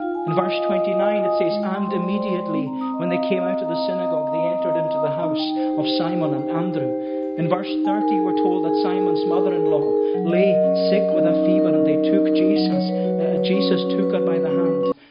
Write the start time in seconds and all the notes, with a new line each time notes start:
0.02 F4
0.15 G#5
0.28 D#6
0.41 D#5
0.53 F5
0.65 D#5
0.78 D#6
0.89 D#5
1.01 G#5
1.14 D#5
1.25 D#6
1.38 D#5
1.50 G#3
1.62 G5
1.75 C6
1.89 C5
2.02 D5
2.14 C5
2.28 C6
2.40 C5
2.52 C4
2.67 A#5
2.81 D#6
2.94 D#5
3.07 F5
3.22 D#5
3.36 D#6
3.50 D#5
3.65 A#5
3.77 D#5
3.91 D#6
4.06 D#5
4.17 A#5
4.33 D#5
4.44 D#6
4.59 D#5
4.72 A#5
4.84 D#5
4.97 D#6
5.11 D#5
5.23 D#4
5.39 G5
5.56 C5
5.73 G4
5.90 C5
6.07 G5
6.23 G4
6.39 C5
6.56 G4
6.73 C5
6.90 G4
7.07 C5
7.23 G4
7.37 C5
7.54 G4
7.69 D#4
7.85 G#5
8.01 A#4
8.18 G#4
8.36 A#4
8.52 G#5
8.68 G#4
8.85 A#4
9.01 G#4
9.17 A#4
9.33 G#4
9.50 A#4
9.66 G#4
9.82 A#4
9.97 G#4
10.14 F#3
10.30 D#5
10.46 A#4
10.63 C#4
10.80 A#4
10.95 D#5
11.12 D#4
11.28 C#4
11.43 D#4
11.59 A#4
11.75 C#4
11.91 A#4
12.08 D#4
12.25 A#4
12.39 D#4
12.56 F#3
12.72 C#5
12.89 B4
13.04 F#4
13.21 B4
13.37 C#5
13.53 C#4
13.70 F#4
13.86 C#4
14.03 B4
14.18 F#4
14.36 B4
14.50 C#4
14.66 B4
14.83 C#4